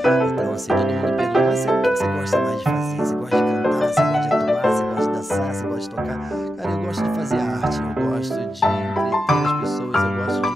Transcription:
X:1
M:2/4
L:1/16
Q:1/4=91
K:C
V:1 name="Grand piano"
[EGB] A3 [CEG]3 F | [CEG]2 A B3 c2 | z4 [D^FB]2 c d | e ^f e d [^FAc]2 A2 |
[DGB]8- | [DGB]6 z2 | z4 [ea]2 [gb] [ac'] | [bd'] [c'e']3 [d'f']3 [bd'] |]
V:2 name="Grand piano" clef=bass
C,2 [G,CE]2 G,,2 [G,CE]2 | C,2 [G,CE]2 G,,2 [G,CE]2 | D,2 [^F,A,D]2 A,,2 [F,A,D]2 | D,2 [^F,A,D]2 A,,2 [F,A,D]2 |
G,,2 [G,D]2 D,,2 [G,D]2 | G,,2 [A,,,A,,]2 [B,,,B,,]2 [D,,D,]2 | C,2 [G,E]2 G,,2 [G,E]2 | D,2 [G,B,D]2 G,,2 [G,B,D]2 |]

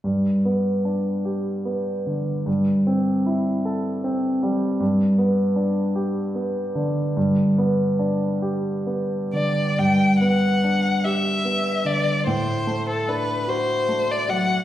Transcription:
X:1
M:6/8
L:1/16
Q:3/8=49
K:G
V:1 name="Violin"
z12 | z12 | z12 | z8 z2 d2 |
g2 f4 e4 d2 | c3 A B2 c3 d f2 |]
V:2 name="Grand piano"
G,,2 B,2 D2 G2 B,2 D,2 | G,,2 C2 E2 A2 C2 G,2 | G,,2 B,2 D2 G2 B,2 D,2 | G,,2 B,2 D2 G2 B,2 D,2 |
G,,2 B,2 D2 G2 B,2 D,2 | A,,2 A,2 D2 F2 A,2 F,2 |]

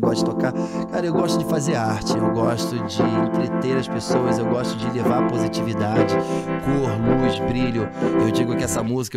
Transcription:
X:1
M:4/4
L:1/16
Q:"Swing 16ths" 1/4=81
K:F
V:1 name="Upright piano"
[F,A,CE]6 [F,A,CE]4- [F,A,CE] [F,A,CE]4- [F,A,CE] | [F,A,CE]6 [F,A,CE]4- [F,A,CE] [F,A,CE]4- [F,A,CE] | [E,G,CE]6 [E,G,CE]4- [E,G,CE] [E,G,CE]4- [E,G,CE] |]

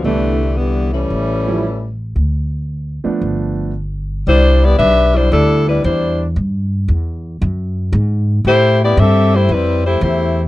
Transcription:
X:1
M:4/4
L:1/16
Q:"Swing" 1/4=115
K:C
V:1 name="Saxophone section"
[D,E,G,A,]4 [D,E,G,B,]2 [E,G,A,_D]8 z2 | z16 | [G,DEc]2 [B,EGd]2 [DGBe]2 [G,DEc]2 [G,DEA]2 [G,DEB]2 [G,DEc]3 z | z16 |
[A,EGc]2 [B,EGd]2 [CGAe]2 [A,EGc]2 [G,CEB]2 [A,EGc]2 [A,EGc]3 z |]
V:2 name="Grand piano"
[E,A,B,D]2 z8 [F,G,^CE]2 z4 | z6 [F,A,B,D]6 z4 | z16 | z16 |
z16 |]
V:3 name="Upright bass" clef=bass
C,,8 A,,,8 | D,,6 z2 G,,,8 | C,,4 B,,,4 D,,4 E,,4 | G,,4 E,,4 ^F,,4 ^G,,4 |
A,,4 G,,4 F,,4 E,,4 |]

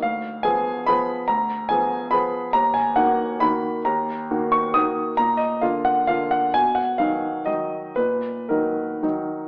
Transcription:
X:1
M:3/4
L:1/8
Q:1/4=136
K:Ebm
V:1 name="Grand piano"
f2 a2 =b2 | b2 a2 =b2 | b a g2 c'2 | b3 d' e'2 |
b e f g f g | a ^f =f2 ^d2 | c2 B4 |]
V:2 name="Grand piano" clef=bass
=D,,2 [F,=B,A]2 [F,B,A]2 | =D,,2 [F,=B,A]2 [F,B,A]2 | E,,2 [E,B,G]2 [E,B,G]2 | E,,2 [E,B,G]2 [E,B,G]2 |
B,,2 [=D,B,F]2 [D,B,F]2 | =B,,2 [^D,^F,^D]2 [D,F,D]2 | B,,2 [E,G,E]2 [E,G,E]2 |]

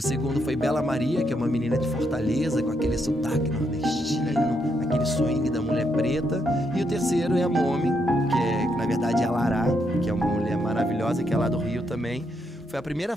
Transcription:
X:1
M:3/4
L:1/8
Q:1/4=112
K:Ebmix
V:1 name="Felt piano"
G2 e2 d2 | c B2 c B2 | B2 g2 f2 | e d2 e d2 |
f4 g2 | a b3 f2 | c2 a2 f2 | e4 z2 |]
V:2 name="Felt piano"
E,, [E,E] [B,E] [E,E] [B,E] [E,E] | E,, [E,E] [B,E] [E,E] [B,E] [E,E] | E,, [E,E] [B,E] [E,E] [B,E] [E,E] | E,, [E,E] [B,E] [E,E] [B,E] [E,E] |
D,, [F,C] [B,C] [F,C] [B,C] [F,C] | D,, [F,C] [B,C] [F,C] [B,C] [F,C] | F,, [F,E] [A,E] [F,E] [A,E] [F,E] | [E,,F,G,E]6 |]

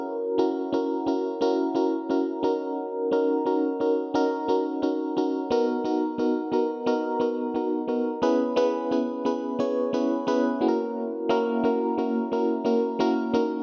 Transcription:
X:1
M:4/4
L:1/8
Q:"Swing 16ths" 1/4=88
K:F#mix
V:1 name="FM electric piano"
[CEFA] [CEFA] [CEFA] [CEFA] [CEFA] [CEFA] [CEFA] [CDFA]- | [CDFA] [CDFA] [CDFA] [CDFA] [CDFA] [CDFA] [CDFA] [CDFA] | [B,DFA] [B,DFA] [B,DFA] [B,DFA] [B,DFA] [B,DFA] [B,DFA] [B,DFA] | [B,CEGB] [B,CEGB] [B,CEGB] [B,CEGB] [B,CEGc] [B,CEGB] [B,CEGB] [A,CEFGA]- |
[A,CEFGA] [A,CEFA] [A,CEFA] [A,CEFA] [A,CEFA] [A,CEFA] [A,CEFA] [A,CDFA] |]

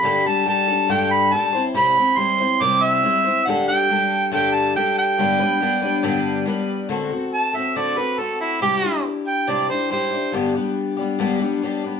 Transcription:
X:1
M:4/4
L:1/8
Q:1/4=140
K:G
V:1 name="Harmonica"
b a a2 g b a2 | b2 c'2 d' e3 | f g3 g a g g- | g6 z2 |
z2 a e d B A E | G2 z g d c c2 | z8 |]
V:2 name="Twelve-string acoustic guitar"
[G,,D,G,DGA] [G,DGA] [G,DGA] [G,DGA] [G,,D,G,DGA]2 [G,DGA] [CEc] | [C,G,CEc] [CEc] [G,CEc] [CEc] [C,G,CEc]2 [G,CEc] [CEc] | [G,,D,G,DGA] [G,DGA] [G,DGA]2 [G,,D,G,DGA]2 [G,DGA]2 | [G,,D,G,B,DB] [G,B,DB] [G,B,DB] [G,B,DB] [G,,D,G,B,DB]2 [G,B,DB]2 |
[D,A,CFA] [CFA]2 [CFA] [D,A,CFA] [CFA] [A,CFA]2 | [C,G,DEG] [DEG]3 [C,G,DEG] [DEG] [G,DEG] [DEG] | [G,,D,G,B,DG] [G,B,DG]2 [G,B,DG] [G,,D,G,B,DG] [G,B,DG] [G,B,DG] [G,B,DG] |]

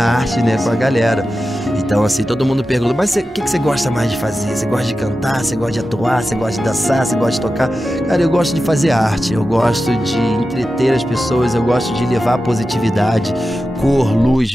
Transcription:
X:1
M:3/4
L:1/16
Q:1/4=115
K:Db
V:1 name="Grand piano"
a2 f2 e4 f2 e2 | e4 d4 [Ff]2 [Gg]2 | [Aa]2 [Ff]2 [Ee]4 [Dd]2 [Ee]2- | [Ee]6 z2 [Ff]2 [Gg]2 |
[Aa]2 [Ff]2 [Ee]4 [Cc]2 [Dd]2- | [Dd]6 z6 | [K:Bbm] [Bb]2 [Gg]2 [Ff]4 [Ee]2 [Ff]2 | [cc']2 [Aa]2 [Gg]4 [Ff]2 [Gg]2 |
[=A=a]2 [Ff]2 [Ee]4 [Dd]2 [Ee]2 |]
V:2 name="Grand piano" clef=bass
F,, A, D F G,, =A, D E _A,, _A, C G | [D,,A,DF]12 | D,, A, D F D A, A,, A, F A, A,, A, | D,, G, B, E B, G, B,, G, E G, B,, G, |
A,,, E, A, C A, E, E,, E,2 E, E,, E, | D,, F, A, D A, F, A,, F, D F, A,, F, | [K:Bbm] D,, D, B, D B, D B, D B, D, B,, D, | E,, G, B, C B, G, B,, G, C G, B,, G, |
F,, F, =A, C A, F, C, F, G,, F, B, F, |]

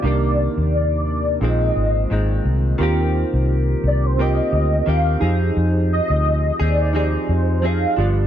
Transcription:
X:1
M:4/4
L:1/16
Q:"Swing 16ths" 1/4=87
K:Eb
V:1 name="Soft synth lead"
d4 d4 e6 z2 | z6 d c e4 f3 z | z2 e4 d4 c2 f3 z |]
V:2 name="Synth keys"
[B,DEG]6- [B,DEG] z [CEFA]6- [CEFA] z | [CFGB]6- [CFGB] z [CFGB]6 [EGAc]2- | [EGAc]4- [EGAc] z3 [EGAc]6 [FG=Bd]2 |]
V:3 name="Clean electric guitar"
[C,E,B,D]8 [B,,E,A,C]4 [B,,E,A,C]4 | [E,B,CG]8 [B,CG]4 [E,B,CG]2 [F,CEA]2- | [F,CEA]6 [CEA]2 [F,CEA]4 [F,CEA]2 [G,,F,=B,D]2 |]
V:4 name="Fingered electric bass" clef=bass
C,,3 E,,4- E,, B,,,2 A,,,2 A,,,2 C,,2 | E,,3 C,,3 C,,4 D,,2 E,,2 F,,2 | F,,3 D,,3 E,,4 F,,4 G,,,2 |]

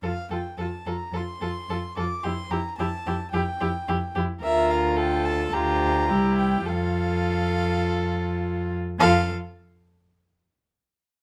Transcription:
X:1
M:4/4
L:1/8
Q:1/4=108
K:F
V:1 name="Violin"
f g a b c'3 d' | c' b a2 g3 z | e f g a b3 g | f6- f z |
f z6 z |]
V:2 name="Violin"
A A A A A A A A | G G G G G G G G | B2 A2 G2 G2 | A6- A z |
A z6 z |]
V:3 name="Viola"
F F F F F F F F | E E E E E E E E | F4 F2 E2 | F6- F z |
F z6 z |]
V:4 name="Cello" clef=bass
F,, F,, F,, F,, F,, F,, F,, F,, | F,, F,, F,, F,, F,, F,, F,, F,, | D,,4 D,,2 C,,2 | F,,6- F,, z |
F,, z6 z |]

